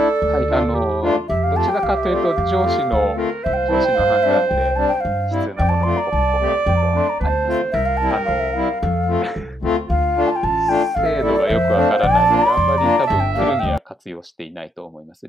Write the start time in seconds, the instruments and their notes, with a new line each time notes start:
Already playing: clarinet A4, flute D5
0.22 upright bass D2
0.48 accordion A3 D4 F4
0.74 upright bass E2, clarinet G4
1.01 accordion A3 D4 F4, clarinet F4
1.28 upright bass F2, clarinet G4, flute E5
1.43 flute F5
1.55 accordion A3 C4 F4, flute A5
1.69 flute G5
1.83 upright bass C2, flute F5
1.97 flute E5
2.09 accordion A3 C4 F4, flute D5
2.23 flute E5
2.36 upright bass F2, flute F5
2.62 accordion A3 C4 F4
2.91 upright bass D2, clarinet A4
3.15 accordion A3 C4 F4, clarinet A#4
3.43 upright bass C2, clarinet C5, flute E5
3.53 flute F5 G5
3.69 accordion G3 C4 E4, flute A5
3.84 flute G5
3.95 upright bass G2, flute F5
4.23 accordion G3 C4 D4, flute E5
4.35 flute F5
4.48 upright bass C2, flute G5
4.76 accordion G3 C4 D4, flute A5
4.89 flute G5
5.00 flute F5
5.05 upright bass G2
5.30 accordion G3 C4 E4
5.57 upright bass F2, clarinet D5, flute G5
5.69 flute A5
5.83 accordion A3 C4 F4, flute C6
5.97 flute A#5
6.11 upright bass C2, flute A5
6.40 accordion A3 C4 G4
6.66 upright bass F2, flute G5
6.76 flute A#5
6.81 flute A5
6.93 accordion A3 C4 D4, flute C6
7.09 flute A#5
7.20 upright bass D2, clarinet C5, flute A5
7.47 accordion A3 C4 F4
7.72 upright bass C2, clarinet A#4, flute E5
7.86 flute F5
7.97 accordion G3 C4, flute A5
8.02 accordion E4
8.11 flute G5
8.25 upright bass C2, flute F5
8.40 flute E5
8.53 accordion G3 C4 E4, flute F5
8.81 upright bass F2, clarinet A4
9.07 accordion A3 C4 F4
9.36 upright bass C2
9.62 upright bass D2, accordion A3 C4 F4
9.86 upright bass D2, clarinet F4, flute F5
10.16 accordion A3 D4 F4
10.28 flute A5
10.36 flute G5
10.43 upright bass A1, flute A5
10.68 accordion A3 D4 F4, flute G5
10.95 upright bass A1, clarinet A4, flute F5
11.06 flute E5
11.19 accordion A3 C4 E4, flute D5 E5
11.33 flute D5
11.46 flute E5
11.50 upright bass F2, clarinet C5
11.74 accordion A3 C4 D4, flute F5
11.99 clarinet D5, flute A5
12.03 upright bass A#1
12.28 accordion A#3 D4 F4
12.37 flute C6
12.57 upright bass F2
12.78 accordion A#3, flute A#5
12.83 accordion D4 F4
13.04 clarinet E5, flute A5
13.10 upright bass G1
13.20 flute G5
13.34 accordion A#3 D4 G4, flute F5
13.47 flute F5
13.60 upright bass D2, flute G5